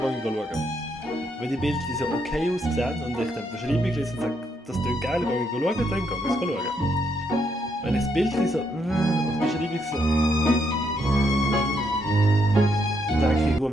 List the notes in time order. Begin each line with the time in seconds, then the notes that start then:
Already playing: D#5
0.00 D#4 G4 G5
0.54 D#2 G#5, triangle
1.01 G#5
1.07 A#3 D#4 F#4 A#4 F#5
1.59 F1 F2 A#5
2.11 A#3 D4 G#4 A#4
2.37 G#5
2.64 D#2 F#5
3.17 A#3 D#4 F#4 A#4 F5
3.68 A#1 A#2 D#5
4.20 A#3 D#4 F#4 A#4
4.73 F#1 F#2 B5
5.25 A#3 C#4 F#4 A#4 A#5
5.71 D#6
5.76 G#1 G#2 C#6
6.29 B3 C#4 F4 G#4
6.56 B5
6.81 F#1 F#2 A#5
7.33 A#3 C#4 F#4 C#5 G#5
7.84 C#2 F#5
8.37 A#3 C#4 F#4 C#5
8.89 D#2 G#5
9.41 B3 D#4 F#4 B4 F#5
9.94 D#2 D#6
10.46 B3 D#4 F#4 B4
10.73 B5
10.99 C#2 C#6
11.51 G#3 F4 G#4 C#5
11.77 B5
12.04 G#1 G#2 A#5
12.56 G#3 F4 G#4 C#5 G#5
13.09 D#2 F#5
13.37 F5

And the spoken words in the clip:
gehe ich schauen. Und wenn die Bildchen so okay aussehen und ich dann die Beschreibung lese und sage, das klingt geil, gehe ich schauen, dann gehe ich es schauen. Und wenn ich das Bildchen so, äh, und die Beschreibung so, ja, äh. Dann denke ich, gut,